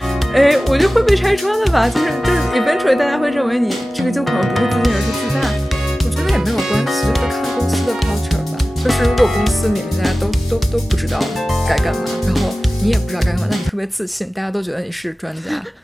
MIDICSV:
0, 0, Header, 1, 6, 480
1, 0, Start_track
1, 0, Tempo, 577478
1, 185, Time_signature, 4, 2, 24, 8
1, 11381, End_track
2, 0, Start_track
2, 0, Title_t, "Horn section"
2, 0, Program_c, 0, 61
2, 4263, Note_on_c, 0, 71, 88
2, 4265, Note_on_c, 0, 66, 74
2, 4267, Note_on_c, 0, 68, 75
2, 4368, Note_off_c, 0, 71, 0
2, 4369, Note_off_c, 0, 66, 0
2, 4371, Note_off_c, 0, 68, 0
2, 4400, Note_on_c, 0, 66, 64
2, 4400, Note_on_c, 0, 68, 65
2, 4401, Note_on_c, 0, 73, 76
2, 4487, Note_off_c, 0, 66, 0
2, 4487, Note_off_c, 0, 68, 0
2, 4488, Note_off_c, 0, 73, 0
2, 4506, Note_on_c, 0, 68, 83
2, 4508, Note_on_c, 0, 75, 99
2, 4509, Note_on_c, 0, 71, 84
2, 4610, Note_off_c, 0, 68, 0
2, 4612, Note_off_c, 0, 71, 0
2, 4612, Note_off_c, 0, 75, 0
2, 4746, Note_on_c, 0, 66, 109
2, 4749, Note_on_c, 0, 68, 98
2, 4749, Note_on_c, 0, 73, 109
2, 4939, Note_off_c, 0, 66, 0
2, 4940, Note_off_c, 0, 68, 0
2, 4940, Note_off_c, 0, 73, 0
2, 5118, Note_on_c, 0, 63, 86
2, 5118, Note_on_c, 0, 70, 87
2, 5120, Note_on_c, 0, 66, 89
2, 5206, Note_off_c, 0, 63, 0
2, 5206, Note_off_c, 0, 70, 0
2, 5207, Note_off_c, 0, 66, 0
2, 5231, Note_on_c, 0, 68, 82
2, 5231, Note_on_c, 0, 71, 76
2, 5232, Note_on_c, 0, 66, 75
2, 5333, Note_off_c, 0, 68, 0
2, 5333, Note_off_c, 0, 71, 0
2, 5334, Note_off_c, 0, 66, 0
2, 5469, Note_on_c, 0, 73, 115
2, 5471, Note_on_c, 0, 68, 102
2, 5473, Note_on_c, 0, 66, 109
2, 5660, Note_off_c, 0, 73, 0
2, 5662, Note_off_c, 0, 68, 0
2, 5663, Note_off_c, 0, 66, 0
2, 5953, Note_on_c, 0, 70, 105
2, 5954, Note_on_c, 0, 58, 97
2, 5954, Note_on_c, 0, 66, 98
2, 6054, Note_off_c, 0, 70, 0
2, 6055, Note_off_c, 0, 58, 0
2, 6055, Note_off_c, 0, 66, 0
2, 6189, Note_on_c, 0, 61, 70
2, 6189, Note_on_c, 0, 68, 84
2, 6190, Note_on_c, 0, 65, 77
2, 6292, Note_off_c, 0, 61, 0
2, 6292, Note_off_c, 0, 68, 0
2, 6293, Note_off_c, 0, 65, 0
2, 6560, Note_on_c, 0, 58, 85
2, 6560, Note_on_c, 0, 70, 101
2, 6562, Note_on_c, 0, 66, 84
2, 6647, Note_off_c, 0, 58, 0
2, 6647, Note_off_c, 0, 70, 0
2, 6648, Note_off_c, 0, 66, 0
2, 6665, Note_on_c, 0, 66, 84
2, 6667, Note_on_c, 0, 70, 81
2, 6669, Note_on_c, 0, 58, 80
2, 6743, Note_off_c, 0, 66, 0
2, 6745, Note_off_c, 0, 70, 0
2, 6746, Note_off_c, 0, 58, 0
2, 11381, End_track
3, 0, Start_track
3, 0, Title_t, "Tine electric piano"
3, 0, Program_c, 1, 4
3, 0, Control_c, 1, 64, 127
3, 0, Note_on_c, 1, 61, 77
3, 0, Note_on_c, 1, 65, 75
3, 0, Note_on_c, 1, 66, 69
3, 0, Note_on_c, 1, 75, 85
3, 167, Note_off_c, 1, 61, 0
3, 169, Note_off_c, 1, 65, 0
3, 171, Note_off_c, 1, 66, 0
3, 173, Note_off_c, 1, 75, 0
3, 173, Note_on_c, 1, 59, 66
3, 179, Note_on_c, 1, 65, 70
3, 180, Note_on_c, 1, 70, 71
3, 185, Note_on_c, 1, 75, 87
3, 196, Control_c, 1, 64, 0
3, 352, Control_c, 1, 64, 127
3, 1078, Note_off_c, 1, 59, 0
3, 1081, Note_off_c, 1, 65, 0
3, 1082, Note_off_c, 1, 70, 0
3, 1084, Note_off_c, 1, 75, 0
3, 1617, Note_on_c, 1, 59, 88
3, 1619, Note_on_c, 1, 65, 79
3, 1623, Note_on_c, 1, 70, 85
3, 1628, Note_on_c, 1, 75, 96
3, 1846, Note_off_c, 1, 59, 0
3, 1847, Note_off_c, 1, 65, 0
3, 1849, Note_off_c, 1, 70, 0
3, 1852, Note_off_c, 1, 75, 0
3, 1856, Note_on_c, 1, 59, 80
3, 1861, Note_on_c, 1, 65, 78
3, 1865, Note_on_c, 1, 70, 79
3, 1868, Note_on_c, 1, 75, 90
3, 2086, Note_off_c, 1, 59, 0
3, 2089, Note_off_c, 1, 65, 0
3, 2090, Note_off_c, 1, 70, 0
3, 2092, Note_off_c, 1, 75, 0
3, 2095, Note_on_c, 1, 59, 73
3, 2100, Note_on_c, 1, 65, 70
3, 2101, Note_on_c, 1, 70, 73
3, 2105, Note_on_c, 1, 75, 77
3, 3000, Note_off_c, 1, 59, 0
3, 3002, Note_off_c, 1, 65, 0
3, 3003, Note_off_c, 1, 70, 0
3, 3005, Note_off_c, 1, 75, 0
3, 3542, Note_on_c, 1, 59, 98
3, 3547, Note_on_c, 1, 65, 85
3, 3548, Note_on_c, 1, 70, 83
3, 3551, Note_on_c, 1, 75, 100
3, 3769, Note_off_c, 1, 59, 0
3, 3772, Note_off_c, 1, 65, 0
3, 3772, Note_off_c, 1, 70, 0
3, 3774, Note_off_c, 1, 75, 0
3, 3784, Note_on_c, 1, 59, 83
3, 3789, Note_on_c, 1, 65, 73
3, 3790, Note_on_c, 1, 70, 77
3, 3794, Note_on_c, 1, 75, 91
3, 4011, Note_off_c, 1, 59, 0
3, 4013, Note_off_c, 1, 65, 0
3, 4013, Note_off_c, 1, 70, 0
3, 4015, Note_off_c, 1, 75, 0
3, 4023, Note_on_c, 1, 61, 74
3, 4026, Note_on_c, 1, 66, 69
3, 4030, Note_on_c, 1, 71, 73
3, 4030, Note_on_c, 1, 75, 79
3, 4039, Control_c, 1, 64, 0
3, 4172, Control_c, 1, 64, 127
3, 4924, Note_off_c, 1, 61, 0
3, 4926, Note_off_c, 1, 66, 0
3, 4928, Note_off_c, 1, 71, 0
3, 4928, Note_off_c, 1, 75, 0
3, 5702, Note_on_c, 1, 61, 89
3, 5705, Note_on_c, 1, 66, 74
3, 5708, Note_on_c, 1, 71, 76
3, 5713, Note_on_c, 1, 75, 91
3, 5930, Note_off_c, 1, 61, 0
3, 5931, Note_off_c, 1, 66, 0
3, 5933, Note_off_c, 1, 71, 0
3, 5935, Note_off_c, 1, 75, 0
3, 5941, Note_on_c, 1, 61, 73
3, 5943, Note_on_c, 1, 66, 77
3, 5945, Note_on_c, 1, 68, 64
3, 5951, Note_on_c, 1, 75, 59
3, 5956, Control_c, 1, 64, 0
3, 6004, Note_on_c, 1, 77, 83
3, 6008, Note_off_c, 1, 75, 0
3, 6114, Control_c, 1, 64, 127
3, 6843, Note_off_c, 1, 61, 0
3, 6844, Note_off_c, 1, 66, 0
3, 6845, Note_off_c, 1, 68, 0
3, 6875, Note_off_c, 1, 77, 0
3, 7383, Note_on_c, 1, 58, 101
3, 7387, Note_on_c, 1, 66, 86
3, 7390, Note_on_c, 1, 68, 86
3, 7393, Note_on_c, 1, 76, 103
3, 7399, Control_c, 1, 64, 0
3, 7521, Control_c, 1, 64, 127
3, 7610, Note_off_c, 1, 58, 0
3, 7612, Note_off_c, 1, 66, 0
3, 7614, Note_off_c, 1, 68, 0
3, 7615, Note_off_c, 1, 76, 0
3, 7628, Note_on_c, 1, 58, 88
3, 7633, Note_on_c, 1, 66, 85
3, 7633, Note_on_c, 1, 68, 90
3, 7638, Note_on_c, 1, 76, 100
3, 7853, Note_off_c, 1, 58, 0
3, 7855, Note_off_c, 1, 66, 0
3, 7855, Note_off_c, 1, 68, 0
3, 7857, Note_off_c, 1, 76, 0
3, 7866, Note_on_c, 1, 57, 72
3, 7871, Note_on_c, 1, 63, 74
3, 7877, Note_on_c, 1, 67, 78
3, 7879, Control_c, 1, 64, 0
3, 7879, Note_on_c, 1, 74, 75
3, 8015, Control_c, 1, 64, 127
3, 8766, Note_off_c, 1, 57, 0
3, 8768, Note_off_c, 1, 63, 0
3, 8771, Note_off_c, 1, 67, 0
3, 8772, Note_off_c, 1, 74, 0
3, 9313, Note_on_c, 1, 77, 64
3, 9320, Note_on_c, 1, 69, 57
3, 9433, Note_off_c, 1, 77, 0
3, 9437, Note_off_c, 1, 69, 0
3, 9443, Note_on_c, 1, 81, 85
3, 9450, Note_on_c, 1, 72, 73
3, 9545, Note_off_c, 1, 81, 0
3, 9548, Note_off_c, 1, 72, 0
3, 9553, Note_on_c, 1, 84, 74
3, 9559, Note_on_c, 1, 75, 65
3, 9673, Note_off_c, 1, 84, 0
3, 9676, Note_off_c, 1, 75, 0
3, 9689, Note_on_c, 1, 79, 66
3, 9787, Note_on_c, 1, 58, 75
3, 9791, Note_on_c, 1, 66, 71
3, 9795, Note_on_c, 1, 68, 70
3, 9799, Control_c, 1, 64, 0
3, 9799, Note_on_c, 1, 72, 87
3, 9911, Note_off_c, 1, 79, 0
3, 9927, Control_c, 1, 64, 127
3, 10686, Note_off_c, 1, 58, 0
3, 10688, Note_off_c, 1, 66, 0
3, 10690, Note_off_c, 1, 68, 0
3, 10692, Note_off_c, 1, 72, 0
3, 11381, End_track
4, 0, Start_track
4, 0, Title_t, "Fingered electric bass"
4, 0, Program_c, 2, 33
4, 0, Note_on_c, 2, 35, 97
4, 181, Note_off_c, 2, 35, 0
4, 181, Note_on_c, 2, 37, 98
4, 361, Note_off_c, 2, 37, 0
4, 552, Note_on_c, 2, 37, 88
4, 654, Note_off_c, 2, 37, 0
4, 654, Note_on_c, 2, 35, 96
4, 837, Note_off_c, 2, 35, 0
4, 902, Note_on_c, 2, 35, 86
4, 1082, Note_off_c, 2, 35, 0
4, 1385, Note_on_c, 2, 35, 84
4, 1564, Note_off_c, 2, 35, 0
4, 1862, Note_on_c, 2, 35, 96
4, 2042, Note_off_c, 2, 35, 0
4, 4028, Note_on_c, 2, 37, 101
4, 4206, Note_off_c, 2, 37, 0
4, 4398, Note_on_c, 2, 49, 93
4, 4480, Note_off_c, 2, 49, 0
4, 4507, Note_on_c, 2, 37, 110
4, 4685, Note_off_c, 2, 37, 0
4, 4747, Note_on_c, 2, 37, 85
4, 4926, Note_off_c, 2, 37, 0
4, 4989, Note_on_c, 2, 39, 87
4, 5228, Note_off_c, 2, 39, 0
4, 5228, Note_on_c, 2, 37, 94
4, 5406, Note_off_c, 2, 37, 0
4, 5599, Note_on_c, 2, 49, 100
4, 5680, Note_off_c, 2, 49, 0
4, 5839, Note_on_c, 2, 37, 86
4, 5920, Note_off_c, 2, 37, 0
4, 6322, Note_on_c, 2, 41, 89
4, 6499, Note_off_c, 2, 41, 0
4, 6667, Note_on_c, 2, 39, 95
4, 6846, Note_off_c, 2, 39, 0
4, 6907, Note_on_c, 2, 51, 102
4, 7086, Note_off_c, 2, 51, 0
4, 7275, Note_on_c, 2, 39, 74
4, 7358, Note_off_c, 2, 39, 0
4, 7389, Note_on_c, 2, 30, 108
4, 7567, Note_off_c, 2, 30, 0
4, 7627, Note_on_c, 2, 30, 98
4, 7806, Note_off_c, 2, 30, 0
4, 7866, Note_on_c, 2, 29, 111
4, 8045, Note_off_c, 2, 29, 0
4, 8238, Note_on_c, 2, 41, 91
4, 8320, Note_off_c, 2, 41, 0
4, 8348, Note_on_c, 2, 29, 96
4, 8526, Note_off_c, 2, 29, 0
4, 8588, Note_on_c, 2, 29, 83
4, 8767, Note_off_c, 2, 29, 0
4, 8829, Note_on_c, 2, 31, 90
4, 9007, Note_off_c, 2, 31, 0
4, 9071, Note_on_c, 2, 29, 95
4, 9248, Note_off_c, 2, 29, 0
4, 9547, Note_on_c, 2, 29, 93
4, 9726, Note_off_c, 2, 29, 0
4, 9790, Note_on_c, 2, 32, 109
4, 9885, Note_off_c, 2, 32, 0
4, 10158, Note_on_c, 2, 30, 92
4, 10336, Note_off_c, 2, 30, 0
4, 10509, Note_on_c, 2, 32, 85
4, 10748, Note_off_c, 2, 32, 0
4, 10748, Note_on_c, 2, 34, 88
4, 10844, Note_off_c, 2, 34, 0
4, 10986, Note_on_c, 2, 32, 94
4, 11083, Note_off_c, 2, 32, 0
4, 11111, Note_on_c, 2, 44, 78
4, 11195, Note_off_c, 2, 44, 0
4, 11350, Note_on_c, 2, 39, 84
4, 11381, Note_off_c, 2, 39, 0
4, 11381, End_track
5, 0, Start_track
5, 0, Title_t, "Muted fingered electric bass strokes"
5, 5469, Note_on_c, 9, 29, 48
5, 5552, Note_off_c, 9, 29, 0
5, 11381, End_track
6, 0, Start_track
6, 0, Title_t, "Drums"
6, 74, Note_on_c, 9, 42, 40
6, 157, Note_off_c, 9, 42, 0
6, 178, Note_on_c, 9, 42, 89
6, 181, Note_on_c, 9, 36, 104
6, 185, Note_on_c, 9, 62, 46
6, 261, Note_off_c, 9, 42, 0
6, 264, Note_off_c, 9, 36, 0
6, 268, Note_off_c, 9, 62, 0
6, 312, Note_on_c, 9, 42, 33
6, 395, Note_off_c, 9, 42, 0
6, 420, Note_on_c, 9, 42, 64
6, 422, Note_on_c, 9, 62, 53
6, 425, Note_on_c, 9, 38, 31
6, 503, Note_off_c, 9, 42, 0
6, 505, Note_off_c, 9, 62, 0
6, 509, Note_off_c, 9, 38, 0
6, 551, Note_on_c, 9, 42, 46
6, 554, Note_on_c, 9, 36, 75
6, 634, Note_off_c, 9, 42, 0
6, 637, Note_off_c, 9, 36, 0
6, 659, Note_on_c, 9, 63, 55
6, 666, Note_on_c, 9, 38, 116
6, 743, Note_off_c, 9, 63, 0
6, 749, Note_off_c, 9, 38, 0
6, 903, Note_on_c, 9, 36, 99
6, 903, Note_on_c, 9, 42, 76
6, 986, Note_off_c, 9, 36, 0
6, 987, Note_off_c, 9, 42, 0
6, 1028, Note_on_c, 9, 42, 57
6, 1111, Note_off_c, 9, 42, 0
6, 1145, Note_on_c, 9, 42, 94
6, 1228, Note_off_c, 9, 42, 0
6, 1276, Note_on_c, 9, 42, 35
6, 1360, Note_off_c, 9, 42, 0
6, 1367, Note_on_c, 9, 62, 51
6, 1382, Note_on_c, 9, 42, 75
6, 1384, Note_on_c, 9, 36, 86
6, 1450, Note_off_c, 9, 62, 0
6, 1465, Note_off_c, 9, 42, 0
6, 1467, Note_off_c, 9, 36, 0
6, 1518, Note_on_c, 9, 42, 51
6, 1521, Note_on_c, 9, 38, 37
6, 1601, Note_off_c, 9, 42, 0
6, 1604, Note_off_c, 9, 38, 0
6, 1619, Note_on_c, 9, 63, 67
6, 1629, Note_on_c, 9, 38, 98
6, 1702, Note_off_c, 9, 63, 0
6, 1712, Note_off_c, 9, 38, 0
6, 1737, Note_on_c, 9, 63, 67
6, 1755, Note_on_c, 9, 42, 35
6, 1820, Note_off_c, 9, 63, 0
6, 1838, Note_off_c, 9, 42, 0
6, 1866, Note_on_c, 9, 46, 70
6, 1949, Note_off_c, 9, 46, 0
6, 2005, Note_on_c, 9, 42, 42
6, 2088, Note_off_c, 9, 42, 0
6, 3075, Note_on_c, 9, 38, 56
6, 3158, Note_off_c, 9, 38, 0
6, 3311, Note_on_c, 9, 48, 77
6, 3394, Note_off_c, 9, 48, 0
6, 3551, Note_on_c, 9, 47, 82
6, 3634, Note_off_c, 9, 47, 0
6, 3680, Note_on_c, 9, 45, 81
6, 3763, Note_off_c, 9, 45, 0
6, 3792, Note_on_c, 9, 43, 106
6, 3875, Note_off_c, 9, 43, 0
6, 3919, Note_on_c, 9, 43, 95
6, 4002, Note_off_c, 9, 43, 0
6, 4029, Note_on_c, 9, 36, 107
6, 4031, Note_on_c, 9, 49, 101
6, 4033, Note_on_c, 9, 62, 50
6, 4113, Note_off_c, 9, 36, 0
6, 4114, Note_off_c, 9, 49, 0
6, 4116, Note_off_c, 9, 62, 0
6, 4163, Note_on_c, 9, 42, 58
6, 4246, Note_off_c, 9, 42, 0
6, 4269, Note_on_c, 9, 42, 63
6, 4271, Note_on_c, 9, 62, 54
6, 4275, Note_on_c, 9, 38, 34
6, 4352, Note_off_c, 9, 42, 0
6, 4354, Note_off_c, 9, 62, 0
6, 4358, Note_off_c, 9, 38, 0
6, 4399, Note_on_c, 9, 42, 45
6, 4482, Note_off_c, 9, 42, 0
6, 4505, Note_on_c, 9, 63, 55
6, 4512, Note_on_c, 9, 38, 120
6, 4588, Note_off_c, 9, 63, 0
6, 4595, Note_off_c, 9, 38, 0
6, 4643, Note_on_c, 9, 42, 55
6, 4726, Note_off_c, 9, 42, 0
6, 4749, Note_on_c, 9, 36, 99
6, 4752, Note_on_c, 9, 38, 37
6, 4752, Note_on_c, 9, 46, 81
6, 4832, Note_off_c, 9, 36, 0
6, 4835, Note_off_c, 9, 38, 0
6, 4835, Note_off_c, 9, 46, 0
6, 4879, Note_on_c, 9, 42, 66
6, 4962, Note_off_c, 9, 42, 0
6, 4989, Note_on_c, 9, 36, 92
6, 4993, Note_on_c, 9, 42, 88
6, 5072, Note_off_c, 9, 36, 0
6, 5076, Note_off_c, 9, 42, 0
6, 5122, Note_on_c, 9, 42, 58
6, 5205, Note_off_c, 9, 42, 0
6, 5211, Note_on_c, 9, 62, 54
6, 5225, Note_on_c, 9, 42, 73
6, 5229, Note_on_c, 9, 36, 83
6, 5294, Note_off_c, 9, 62, 0
6, 5308, Note_off_c, 9, 42, 0
6, 5312, Note_off_c, 9, 36, 0
6, 5365, Note_on_c, 9, 42, 56
6, 5368, Note_on_c, 9, 38, 36
6, 5448, Note_off_c, 9, 42, 0
6, 5451, Note_off_c, 9, 38, 0
6, 5460, Note_on_c, 9, 63, 67
6, 5471, Note_on_c, 9, 38, 102
6, 5543, Note_off_c, 9, 63, 0
6, 5554, Note_off_c, 9, 38, 0
6, 5583, Note_on_c, 9, 63, 70
6, 5596, Note_on_c, 9, 42, 57
6, 5666, Note_off_c, 9, 63, 0
6, 5679, Note_off_c, 9, 42, 0
6, 5706, Note_on_c, 9, 46, 73
6, 5789, Note_off_c, 9, 46, 0
6, 5840, Note_on_c, 9, 42, 48
6, 5923, Note_off_c, 9, 42, 0
6, 5945, Note_on_c, 9, 42, 91
6, 5947, Note_on_c, 9, 36, 111
6, 5948, Note_on_c, 9, 62, 54
6, 6029, Note_off_c, 9, 42, 0
6, 6030, Note_off_c, 9, 36, 0
6, 6031, Note_off_c, 9, 62, 0
6, 6078, Note_on_c, 9, 42, 58
6, 6161, Note_off_c, 9, 42, 0
6, 6182, Note_on_c, 9, 62, 50
6, 6185, Note_on_c, 9, 42, 68
6, 6190, Note_on_c, 9, 38, 34
6, 6265, Note_off_c, 9, 62, 0
6, 6268, Note_off_c, 9, 42, 0
6, 6273, Note_off_c, 9, 38, 0
6, 6315, Note_on_c, 9, 42, 45
6, 6398, Note_off_c, 9, 42, 0
6, 6418, Note_on_c, 9, 63, 58
6, 6427, Note_on_c, 9, 38, 117
6, 6501, Note_off_c, 9, 63, 0
6, 6510, Note_off_c, 9, 38, 0
6, 6556, Note_on_c, 9, 42, 55
6, 6639, Note_off_c, 9, 42, 0
6, 6666, Note_on_c, 9, 36, 97
6, 6666, Note_on_c, 9, 46, 81
6, 6749, Note_off_c, 9, 46, 0
6, 6750, Note_off_c, 9, 36, 0
6, 6788, Note_on_c, 9, 42, 66
6, 6871, Note_off_c, 9, 42, 0
6, 6902, Note_on_c, 9, 62, 34
6, 6902, Note_on_c, 9, 64, 70
6, 6907, Note_on_c, 9, 36, 94
6, 6909, Note_on_c, 9, 42, 90
6, 6985, Note_off_c, 9, 62, 0
6, 6985, Note_off_c, 9, 64, 0
6, 6990, Note_off_c, 9, 36, 0
6, 6992, Note_off_c, 9, 42, 0
6, 7036, Note_on_c, 9, 42, 50
6, 7119, Note_off_c, 9, 42, 0
6, 7131, Note_on_c, 9, 62, 51
6, 7141, Note_on_c, 9, 42, 83
6, 7147, Note_on_c, 9, 36, 101
6, 7214, Note_off_c, 9, 62, 0
6, 7224, Note_off_c, 9, 42, 0
6, 7231, Note_off_c, 9, 36, 0
6, 7281, Note_on_c, 9, 42, 53
6, 7285, Note_on_c, 9, 38, 34
6, 7365, Note_off_c, 9, 42, 0
6, 7368, Note_off_c, 9, 38, 0
6, 7383, Note_on_c, 9, 63, 72
6, 7390, Note_on_c, 9, 38, 106
6, 7467, Note_off_c, 9, 63, 0
6, 7473, Note_off_c, 9, 38, 0
6, 7503, Note_on_c, 9, 63, 65
6, 7515, Note_on_c, 9, 42, 57
6, 7521, Note_on_c, 9, 36, 77
6, 7586, Note_off_c, 9, 63, 0
6, 7598, Note_off_c, 9, 42, 0
6, 7604, Note_off_c, 9, 36, 0
6, 7625, Note_on_c, 9, 46, 77
6, 7629, Note_on_c, 9, 36, 93
6, 7708, Note_off_c, 9, 46, 0
6, 7712, Note_off_c, 9, 36, 0
6, 7758, Note_on_c, 9, 42, 45
6, 7841, Note_off_c, 9, 42, 0
6, 7865, Note_on_c, 9, 42, 101
6, 7868, Note_on_c, 9, 36, 103
6, 7870, Note_on_c, 9, 62, 52
6, 7948, Note_off_c, 9, 42, 0
6, 7951, Note_off_c, 9, 36, 0
6, 7953, Note_off_c, 9, 62, 0
6, 8001, Note_on_c, 9, 42, 54
6, 8084, Note_off_c, 9, 42, 0
6, 8106, Note_on_c, 9, 62, 56
6, 8107, Note_on_c, 9, 42, 73
6, 8189, Note_off_c, 9, 62, 0
6, 8190, Note_off_c, 9, 42, 0
6, 8239, Note_on_c, 9, 42, 47
6, 8322, Note_off_c, 9, 42, 0
6, 8342, Note_on_c, 9, 63, 62
6, 8351, Note_on_c, 9, 38, 109
6, 8426, Note_off_c, 9, 63, 0
6, 8434, Note_off_c, 9, 38, 0
6, 8480, Note_on_c, 9, 42, 55
6, 8564, Note_off_c, 9, 42, 0
6, 8590, Note_on_c, 9, 36, 107
6, 8592, Note_on_c, 9, 46, 85
6, 8673, Note_off_c, 9, 36, 0
6, 8675, Note_off_c, 9, 46, 0
6, 8718, Note_on_c, 9, 42, 62
6, 8801, Note_off_c, 9, 42, 0
6, 8826, Note_on_c, 9, 62, 31
6, 8830, Note_on_c, 9, 36, 95
6, 8830, Note_on_c, 9, 42, 96
6, 8909, Note_off_c, 9, 62, 0
6, 8913, Note_off_c, 9, 36, 0
6, 8913, Note_off_c, 9, 42, 0
6, 8960, Note_on_c, 9, 42, 53
6, 9043, Note_off_c, 9, 42, 0
6, 9058, Note_on_c, 9, 62, 53
6, 9063, Note_on_c, 9, 42, 75
6, 9070, Note_on_c, 9, 36, 94
6, 9141, Note_off_c, 9, 62, 0
6, 9147, Note_off_c, 9, 42, 0
6, 9153, Note_off_c, 9, 36, 0
6, 9202, Note_on_c, 9, 42, 48
6, 9206, Note_on_c, 9, 38, 38
6, 9286, Note_off_c, 9, 42, 0
6, 9289, Note_off_c, 9, 38, 0
6, 9311, Note_on_c, 9, 63, 68
6, 9315, Note_on_c, 9, 38, 114
6, 9394, Note_off_c, 9, 63, 0
6, 9398, Note_off_c, 9, 38, 0
6, 9431, Note_on_c, 9, 63, 70
6, 9439, Note_on_c, 9, 42, 52
6, 9514, Note_off_c, 9, 63, 0
6, 9522, Note_off_c, 9, 42, 0
6, 9550, Note_on_c, 9, 46, 69
6, 9633, Note_off_c, 9, 46, 0
6, 9687, Note_on_c, 9, 42, 44
6, 9770, Note_off_c, 9, 42, 0
6, 9791, Note_on_c, 9, 36, 112
6, 9791, Note_on_c, 9, 42, 95
6, 9791, Note_on_c, 9, 62, 54
6, 9874, Note_off_c, 9, 36, 0
6, 9874, Note_off_c, 9, 42, 0
6, 9875, Note_off_c, 9, 62, 0
6, 9920, Note_on_c, 9, 42, 54
6, 10003, Note_off_c, 9, 42, 0
6, 10028, Note_on_c, 9, 42, 72
6, 10029, Note_on_c, 9, 62, 54
6, 10034, Note_on_c, 9, 38, 36
6, 10111, Note_off_c, 9, 42, 0
6, 10112, Note_off_c, 9, 62, 0
6, 10117, Note_off_c, 9, 38, 0
6, 10158, Note_on_c, 9, 42, 49
6, 10241, Note_off_c, 9, 42, 0
6, 10266, Note_on_c, 9, 63, 61
6, 10271, Note_on_c, 9, 38, 127
6, 10349, Note_off_c, 9, 63, 0
6, 10355, Note_off_c, 9, 38, 0
6, 10398, Note_on_c, 9, 42, 54
6, 10481, Note_off_c, 9, 42, 0
6, 10508, Note_on_c, 9, 36, 94
6, 10508, Note_on_c, 9, 46, 80
6, 10591, Note_off_c, 9, 36, 0
6, 10591, Note_off_c, 9, 46, 0
6, 10635, Note_on_c, 9, 42, 65
6, 10718, Note_off_c, 9, 42, 0
6, 10744, Note_on_c, 9, 62, 33
6, 10744, Note_on_c, 9, 64, 70
6, 10749, Note_on_c, 9, 36, 90
6, 10752, Note_on_c, 9, 42, 98
6, 10827, Note_off_c, 9, 62, 0
6, 10827, Note_off_c, 9, 64, 0
6, 10832, Note_off_c, 9, 36, 0
6, 10835, Note_off_c, 9, 42, 0
6, 10878, Note_on_c, 9, 42, 58
6, 10961, Note_off_c, 9, 42, 0
6, 10973, Note_on_c, 9, 62, 46
6, 10973, Note_on_c, 9, 64, 64
6, 10981, Note_on_c, 9, 42, 79
6, 10987, Note_on_c, 9, 36, 90
6, 11056, Note_off_c, 9, 62, 0
6, 11056, Note_off_c, 9, 64, 0
6, 11064, Note_off_c, 9, 42, 0
6, 11070, Note_off_c, 9, 36, 0
6, 11117, Note_on_c, 9, 42, 52
6, 11200, Note_off_c, 9, 42, 0
6, 11224, Note_on_c, 9, 63, 69
6, 11229, Note_on_c, 9, 38, 58
6, 11307, Note_off_c, 9, 63, 0
6, 11312, Note_off_c, 9, 38, 0
6, 11342, Note_on_c, 9, 63, 66
6, 11381, Note_off_c, 9, 63, 0
6, 11381, End_track
0, 0, End_of_file